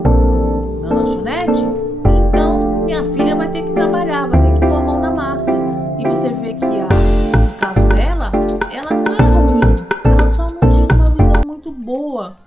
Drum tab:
CC |----------------|----------------|----------------|x---------------|
SH |----------------|----------------|----------------|xxxxxxxxxxxxxxxx|
SD |----------------|----------------|----------------|r--r-r-r----r--r|

CC |----------------|
SH |xxxxxxxxxxxxxxxx|
SD |r--r-r-r----r--r|